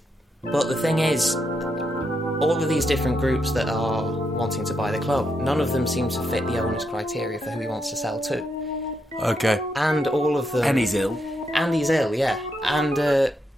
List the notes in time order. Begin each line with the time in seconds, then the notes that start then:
0.43 A#2 F3 D4 A4
0.48 C5
1.23 F3 C4 F4 A#4
2.01 A2 E3 C4 G4 B4
2.79 D2 D3 C4 F#4 A4
3.54 G2 D3
3.59 A#3 F4
3.64 A4
5.14 F2 F3 A3 D#4
5.19 G4
6.15 A4
6.19 A3 C4 F4 A4
6.35 C5
6.55 D5
6.76 F4
7.42 C#4
7.56 D4
8.34 D#4
9.11 E4
9.37 F#4
9.90 F#4
10.55 C#4
10.69 D#4
11.48 E4
12.26 F#4
12.52 A4
12.65 F#4
12.92 G#4
13.06 A#4